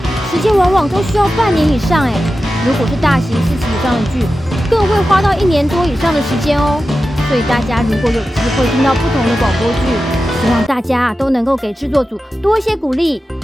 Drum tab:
CC |----------------|----------------|----------------|----------------|
HH |o---o---o---o---|o---o---o---o---|o---o---o---o---|o---o---o---o---|
SD |----o-------o---|----o-------o---|----o-------o---|----o-------o---|
BD |o-----o-o-----o-|------o-o-----o-|o-----o-o-----o-|o-----o-o-----o-|

CC |----------------|----------------|------------x---|x-------------x-|
HH |o---o---o---o---|o---o---o---o---|o---o---o-------|----o---o---o---|
SD |----o-------o---|----o-------o---|----o-----------|----o-------o---|
BD |o-----o-o-----o-|------o-o-----o-|o-----o-o---o---|o--o----o-----o-|

CC |----------------|
HH |----o---o---o---|
SD |----o-------o---|
BD |---o----o-------|